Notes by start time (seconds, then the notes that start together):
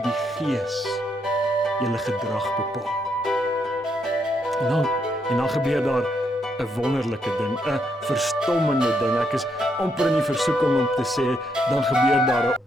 0.03 A4 D5 F#5
0.36 D5
0.44 A4 B4 D5 F#5
0.64 D5 F#5
0.84 G4 B4 D5 G5 B5
1.23 B4 D5 G5 B5
1.44 B4 D5 B5
1.64 G4 B4 D5 G5 B5
2.04 B4 D5 G5 B5
2.18 E5
2.24 B4 D5 B5
2.44 G4 B4 D5 G5 B5
2.85 B4 D5 G5 B5
3.05 B4 D5 B5
3.24 E4 G4 B4 E5 G5 B5
3.64 E4 E5 G5 B5
3.84 E4 E5 B5
4.03 E4 G4 D5 E5 G5 B5
4.24 E5
4.43 E4 B4 E5 G5 B5
4.63 E4 E5 B5
4.83 E4 G4 E5 G5 B5
5.03 A4
5.23 E4 B4 E5 G5 B5
5.44 E4 E5 B5
5.63 B4 D5 F#5
6.03 B4 D5 F#5
6.23 D5 F#5
6.43 B4 D5 F#5
6.83 A4 B4 D5 F#5 A5
7.02 D5 F#5
7.22 B4 D5 F#5 B5
7.56 E5 E6
7.61 B4 D5 F#5 D6
7.83 D5 F#5
8.02 A4 D5 F#5 D6
8.41 A4 D5 E5 F#5 E6
8.61 D5 F#5
8.80 A4 D5 F#5 D6
9.20 A4 D5 F#5
9.40 D5 F#5
9.59 A4 D5 E5 F#5 E6
9.98 A4 D5 F#5 D6
10.18 D5 F#5
10.32 D5 D6
10.37 B4 D5 F#5 B5
10.78 B4 D5 F#5
10.98 D5 F#5
11.16 B4 D5 F#5
11.55 B4 D5 E5 F#5 E6
11.77 D5 F#5
11.93 B4 D5 F#5 F#6
12.27 F5 G#5 G#6
12.33 B4 D5 F#5 F6
12.53 F#5